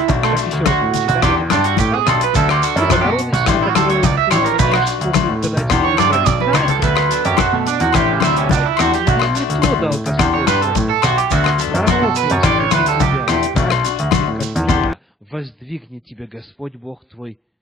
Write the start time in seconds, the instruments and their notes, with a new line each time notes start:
0.08 grand piano B1, clean electric guitar A3 D4 F#4, muted clean electric guitar stroke, kick, closed hi-hat, muted conga, shekere
0.23 clean electric guitar A3, cross-stick, low agogo
0.36 clean electric guitar A3 D4 F#4, closed hi-hat, shekere
0.50 grand piano D2, clean electric guitar D4 F#4, closed hi-hat
0.64 clean electric guitar A3 D4 F#4, kick, cross-stick, closed hi-hat, high conga, low agogo, shekere
0.81 grand piano A2
0.94 closed hi-hat, muted conga, low conga, shekere
1.08 grand piano B1, clean electric guitar F#4, closed hi-hat
1.21 grand piano E2, clean electric guitar B3 D4 G4, kick, cross-stick, closed hi-hat, muted conga, low agogo, shekere
1.37 muted clean electric guitar stroke
1.49 grand piano G2, clean electric guitar B3 D4 G4, cross-stick, closed hi-hat, muted conga, high conga, low agogo, shekere
1.63 clean electric guitar D4 F#4 G4, closed hi-hat
1.77 grand piano A2, clean electric guitar G4, kick, closed hi-hat, high conga, shekere
1.94 clean electric guitar G#4
2.04 grand piano B1, clean electric guitar B3 D4 G4 A4, cross-stick, closed hi-hat, shekere
2.09 low agogo
2.21 clean electric guitar B4, closed hi-hat
2.33 grand piano D2, clean electric guitar F#3 B3 D4 A4, kick, closed hi-hat, muted conga, shekere
2.49 clean electric guitar G4, cross-stick, low agogo
2.63 clean electric guitar D4 F#4 A4, closed hi-hat, shekere
2.76 grand piano F#2, clean electric guitar B3 D4 E4 A4, closed hi-hat
2.89 clean electric guitar F#3 B3 D4 F#4 A4, kick, cross-stick, closed hi-hat, high conga, low agogo, shekere
3.01 grand piano B2, clean electric guitar G4
3.10 clean electric guitar F#4
3.19 closed hi-hat, muted conga
3.33 grand piano B1, clean electric guitar F#4, closed hi-hat
3.45 grand piano A1, clean electric guitar E3 A3 D4 G4, muted clean electric guitar stroke, kick, cross-stick, closed hi-hat, muted conga, low agogo, shekere
3.63 clean electric guitar F#4
3.74 grand piano D2, clean electric guitar E3 D4 G4 A4, cross-stick, closed hi-hat, muted conga, high conga, low agogo, shekere
3.88 clean electric guitar A3 D4 G4 C#5, closed hi-hat
4.03 grand piano C#2, clean electric guitar D5, kick, closed hi-hat, high conga, shekere
4.17 clean electric guitar E5
4.31 grand piano A1, clean electric guitar E3 A3 D4 G4 C#5, cross-stick, closed hi-hat, low agogo, shekere
4.44 clean electric guitar A#4, closed hi-hat
4.58 grand piano B1, clean electric guitar A3 D4 F#4 B4, kick, closed hi-hat, muted conga, shekere
4.72 clean electric guitar F#4, cross-stick, low agogo
4.86 clean electric guitar D4 F#4, closed hi-hat, shekere
4.99 grand piano D2, clean electric guitar D4 F#4, closed hi-hat
5.13 clean electric guitar A3 D4 F#4, kick, cross-stick, closed hi-hat, high conga, low agogo, shekere
5.29 grand piano A2
5.43 closed hi-hat, muted conga, low conga, shekere
5.57 grand piano B1, closed hi-hat
5.70 grand piano E2, clean electric guitar B3 D4 G4, kick, cross-stick, closed hi-hat, muted conga, low agogo, shekere
5.85 clean electric guitar C#5
5.96 grand piano G2, clean electric guitar B3 D4 G4 D5, cross-stick, closed hi-hat, muted conga, high conga, low agogo, shekere
6.11 clean electric guitar D4 G4 E5, closed hi-hat
6.26 grand piano B1, clean electric guitar D5, kick, closed hi-hat, high conga, shekere
6.40 clean electric guitar B4, high conga
6.53 grand piano C#2, clean electric guitar B3 D4 G4 C#5, cross-stick, closed hi-hat, low conga, low agogo, shekere
6.68 clean electric guitar A4, closed hi-hat, low conga
6.82 grand piano D2, clean electric guitar F#3 B3 D4 A4 B4, kick, closed hi-hat, muted conga, shekere
6.96 cross-stick, low agogo
7.09 clean electric guitar F#3 B3 D4 A4, closed hi-hat, shekere
7.22 grand piano F#2, clean electric guitar B3 D4 G4 A4, closed hi-hat
7.37 clean electric guitar F#3 B3 F#4 A4, muted clean electric guitar stroke, kick, cross-stick, closed hi-hat, high conga, low agogo, shekere
7.52 grand piano B2, clean electric guitar A3
7.66 clean electric guitar D4, closed hi-hat, muted conga, shekere
7.80 grand piano E2, clean electric guitar F#4, closed hi-hat
7.93 grand piano A1, clean electric guitar E3 A3 D4 G4, kick, cross-stick, closed hi-hat, muted conga, low agogo, shekere
8.20 grand piano D2, clean electric guitar E3 A3 D4 E4 G4, cross-stick, closed hi-hat, muted conga, high conga, low agogo
8.24 shekere
8.35 clean electric guitar A3 C#4 D4 G4, closed hi-hat
8.49 grand piano C#2, clean electric guitar D4, kick, closed hi-hat, high conga, shekere
8.65 clean electric guitar E4
8.77 grand piano E2, clean electric guitar E3 A3 D4 F#4 G4, cross-stick, closed hi-hat, low agogo, shekere
8.93 clean electric guitar G4, closed hi-hat
9.05 grand piano B1, clean electric guitar A3 D4 F#4, kick, closed hi-hat, muted conga, shekere
9.19 cross-stick, low agogo
9.34 clean electric guitar A3 D4 F#4, closed hi-hat, shekere
9.48 grand piano D2, clean electric guitar D4 F#4, closed hi-hat
9.62 clean electric guitar A3 D4 F#4, kick, cross-stick, closed hi-hat, high conga, low agogo, shekere
9.78 grand piano A2
9.91 closed hi-hat, muted conga, low conga, shekere
10.06 grand piano D2, closed hi-hat
10.17 grand piano E2, clean electric guitar B3 D4 G4, kick, cross-stick, closed hi-hat, muted conga, low agogo, shekere
10.34 clean electric guitar C#5
10.46 grand piano G2, clean electric guitar B3 D4 G4 B4, cross-stick, closed hi-hat, muted conga, high conga, low agogo, shekere
10.61 clean electric guitar D4 G4 A4, closed hi-hat
10.75 grand piano A2, kick, closed hi-hat, high conga, shekere
10.89 clean electric guitar A4
11.02 grand piano B1, clean electric guitar B3 F#4 G4, cross-stick, closed hi-hat, low agogo, shekere
11.18 clean electric guitar G4, closed hi-hat
11.30 grand piano D2, clean electric guitar F#3 B3 D4 F#4 A4, kick, closed hi-hat, muted conga, shekere
11.44 cross-stick, low agogo
11.58 clean electric guitar F#3 B3 D4 A4, closed hi-hat, shekere
11.72 grand piano F#2, clean electric guitar B3 D4 A4, closed hi-hat
11.84 clean electric guitar F#3 B3 D4 A4, kick, cross-stick, closed hi-hat, high conga, low agogo, shekere
11.90 clean electric guitar F#4
12.01 grand piano B2, clean electric guitar A4
12.15 clean electric guitar B4, closed hi-hat, muted conga, shekere
12.30 grand piano F#2, clean electric guitar C#5, closed hi-hat
12.42 grand piano A1, clean electric guitar E3 A3 D4 G4 D5, kick, cross-stick, closed hi-hat, muted conga, low agogo, shekere
12.60 clean electric guitar C#5
12.70 grand piano D2, clean electric guitar E3 A3 D4 B4, muted clean electric guitar stroke, cross-stick, closed hi-hat, muted conga, high conga, low agogo, shekere
12.85 clean electric guitar A3 D4 G4 A4, closed hi-hat
13.00 grand piano C#2, clean electric guitar G4, kick, closed hi-hat, high conga, shekere
13.28 grand piano E2, clean electric guitar E3 A3 D4 G4, cross-stick, closed hi-hat, low agogo, shekere
13.43 closed hi-hat
13.55 grand piano B1, clean electric guitar A3 D4 F#4, kick, closed hi-hat, muted conga, shekere
13.70 cross-stick, low agogo
13.82 clean electric guitar D4 F#4, muted clean electric guitar stroke, closed hi-hat, shekere
13.96 grand piano D2, clean electric guitar F#4, closed hi-hat
14.11 clean electric guitar A3 D4 F#4, kick, cross-stick, closed hi-hat, high conga, low agogo, shekere
14.28 grand piano A2
14.40 closed hi-hat, muted conga, low conga, shekere
14.55 grand piano E2, closed hi-hat
14.67 grand piano E2, clean electric guitar B3 D4 G4, kick, high tom, muted conga, low agogo, shekere
14.84 kick